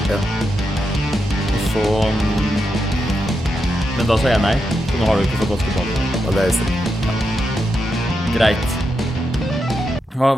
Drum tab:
CC |x-x-x-x-x-x-x-x-|x-x-x-x-x-x-----|x-x-x-x-x-x-x-x-|x-x-x-x-x-x-x-x-|
SD |----o-------o--o|----o-------o-o-|----o--o----o---|----o-------o--o|
T1 |----------------|----------------|----------------|----------------|
T2 |----------------|----------------|----------------|----------------|
FT |----------------|----------------|----------------|----------------|
BD |o-o---o-o-o---o-|o-o---o-o-o-----|o-o---o-o-o---o-|o-o---o-o-o---o-|

CC |x-x-x-x-x-x-x-x-|x-x-x-x---------|x---x---x---x---|
SD |----o-------o---|----o---o-------|----o-------o---|
T1 |----------------|----------o-----|----------------|
T2 |----------------|------------o---|----------------|
FT |----------------|--------------o-|----------------|
BD |o-o---o-o-o---o-|o-o---o---------|o-o-----o-------|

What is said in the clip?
Ja. Og så mm, Men da sa jeg nei, så nå har du ikke fått vasket badet i det hele tatt. ja, det stemmer. Ja. Greit. Hva,